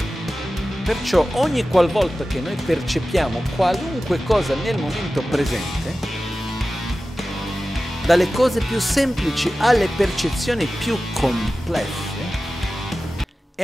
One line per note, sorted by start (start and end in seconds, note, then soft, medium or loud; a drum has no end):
0.00 0.15 A2 medium
0.00 0.15 E3 medium
0.00 kick medium
0.00 ride medium
0.16 0.29 A2 medium
0.16 0.30 E3 medium
0.28 0.46 C2 loud
0.28 0.42 C3 medium
0.28 0.42 G3 medium
0.28 0.42 C4 loud
0.28 snare loud
0.28 ride loud
0.44 0.56 C3 medium
0.44 0.56 G3 medium
0.57 0.75 C2 loud
0.57 0.71 C3 medium
0.57 0.70 G3 medium
0.57 kick medium
0.57 ride medium
0.72 0.86 C3 medium
0.72 0.86 G3 medium
0.86 1.04 E1 medium
0.86 0.99 E2 medium
0.86 0.99 B2 loud
0.86 0.99 E3 loud
0.86 kick loud
0.86 crash medium
1.00 1.15 E2 medium
1.00 1.15 B2 medium
1.14 1.33 E1 medium
1.14 1.30 E2 medium
1.14 1.29 B2 medium
1.14 kick medium
1.14 ride medium
1.31 1.44 E2 medium
1.31 1.44 B2 medium
1.43 1.62 B1 medium
1.43 1.70 E2 loud
1.43 1.71 B2 loud
1.43 snare loud
1.43 ride loud
1.71 1.90 E1 medium
1.71 1.88 E2 medium
1.71 1.88 B2 medium
1.71 ride medium
1.89 2.01 E2 medium
1.89 2.02 B2 medium
2.01 2.37 B1 medium
2.01 2.28 E2 medium
2.01 2.28 B2 loud
2.01 kick loud
2.01 ride loud
2.30 2.45 E2 medium
2.30 2.44 B2 medium
2.30 kick medium
2.30 ride medium
2.45 2.58 E2 medium
2.45 2.59 B2 medium
2.59 2.77 E1 medium
2.59 2.73 E2 medium
2.59 2.72 B2 medium
2.59 snare loud
2.59 ride loud
2.73 2.88 E2 medium
2.73 2.88 B2 medium
2.87 3.05 E1 loud
2.87 3.03 E2 medium
2.87 3.02 B2 medium
2.87 kick medium
2.87 snare soft
2.87 ride medium
3.03 3.17 E2 medium
3.03 3.17 B2 medium
3.16 3.34 E1 loud
3.16 3.32 E2 medium
3.16 3.31 B2 medium
3.16 kick loud
3.16 ride loud
3.32 3.46 E2 medium
3.32 3.46 B2 medium
3.45 3.63 E1 medium
3.45 3.61 E2 medium
3.45 3.60 B2 medium
3.45 kick medium
3.45 ride medium
3.61 3.75 E2 medium
3.61 3.75 B2 medium
3.73 3.91 B1 loud
3.73 snare loud
3.73 ride loud
3.77 4.02 E2 medium
3.77 4.02 B2 loud
4.01 4.20 E1 loud
4.01 ride medium
4.06 4.19 E2 medium
4.06 4.18 B2 medium
4.19 4.33 E2 medium
4.19 4.33 B2 medium
4.31 4.67 F1 loud
4.31 4.59 F2 medium
4.31 4.60 C3 loud
4.31 4.60 F3 loud
4.31 kick loud
4.31 high tom medium
4.46 high tom medium
4.63 4.76 F2 medium
4.63 4.76 C3 medium
4.74 4.90 F2 medium
4.74 4.90 C3 medium
4.74 mid tom medium
4.87 5.06 F1 loud
4.87 snare medium
4.92 5.03 F2 medium
4.92 5.03 C3 medium
4.92 5.04 F3 loud
5.06 5.19 F2 medium
5.06 5.19 C3 medium
5.16 5.35 D2 medium
5.16 5.33 F2 medium
5.16 5.33 C3 medium
5.16 floor tom medium
5.32 5.47 F2 medium
5.32 5.48 C3 medium
5.32 snare loud
5.46 5.73 E1 medium
5.46 5.75 E2 loud
5.46 kick loud
5.46 crash loud
5.75 6.01 E1 medium
5.75 5.99 E2 medium
5.75 kick medium
5.75 open hi-hat medium
6.02 6.56 A1 loud
6.02 6.60 A2 loud
6.02 snare loud
6.02 open hi-hat medium
6.32 open hi-hat medium
6.47 snare soft
6.61 6.88 A#1 medium
6.61 6.89 A#2 loud
6.61 kick loud
6.61 open hi-hat medium
6.90 7.16 E1 medium
6.90 7.13 E2 medium
6.90 kick medium
6.90 snare soft
6.90 open hi-hat medium
7.19 7.72 G1 medium
7.19 7.75 G2 loud
7.19 snare loud
7.19 open hi-hat medium
7.48 open hi-hat medium
7.75 8.02 E1 loud
7.75 8.03 E2 loud
7.75 kick loud
7.75 open hi-hat medium
8.03 8.31 G1 medium
8.03 8.31 G2 loud
8.03 kick loud
8.03 open hi-hat medium
8.32 8.60 E1 medium
8.32 8.55 E2 medium
8.32 snare loud
8.32 open hi-hat medium
8.61 8.88 B1 loud
8.61 8.89 B2 loud
8.61 kick loud
8.61 open hi-hat medium
8.89 9.17 E1 medium
8.89 9.13 E2 medium
8.89 kick loud
8.89 open hi-hat medium
9.17 9.72 D2 medium
9.17 9.75 D3 loud
9.17 kick loud
9.17 open hi-hat medium
9.46 snare loud
9.46 open hi-hat medium
9.74 10.02 E1 loud
9.74 10.02 E2 loud
9.74 kick loud
9.74 open hi-hat medium
10.03 10.31 E1 loud
10.03 10.32 E2 loud
10.03 kick loud
10.03 crash loud
10.32 10.60 E1 medium
10.32 10.57 E2 medium
10.32 kick loud
10.32 open hi-hat medium
10.61 11.15 A1 loud
10.61 11.17 A2 loud
10.61 snare loud
10.61 open hi-hat loud
10.89 open hi-hat medium
11.18 11.46 A#1 medium
11.18 11.47 A#2 loud
11.18 kick loud
11.18 open hi-hat loud
11.47 11.75 E1 medium
11.47 11.70 E2 medium
11.47 kick medium
11.47 snare soft
11.47 open hi-hat medium
11.74 12.30 G1 medium
11.74 12.31 G2 loud
11.74 snare loud
11.74 open hi-hat medium
12.05 open hi-hat medium
12.32 12.61 E1 loud
12.32 12.61 E2 loud
12.32 kick loud
12.32 open hi-hat medium
12.61 12.89 G1 medium
12.61 12.90 G2 loud
12.61 kick loud
12.61 open hi-hat medium
12.90 13.17 E1 medium
12.90 13.15 E2 medium
12.90 snare loud
12.90 open hi-hat medium
13.19 13.24 B1 loud
13.19 13.24 B2 loud
13.19 kick loud
13.19 open hi-hat medium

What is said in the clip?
Perciò ogni qualvolta che noi percepiamo qualunque cosa nel momento presente, dalle cose più semplici alle percezioni più complesse, è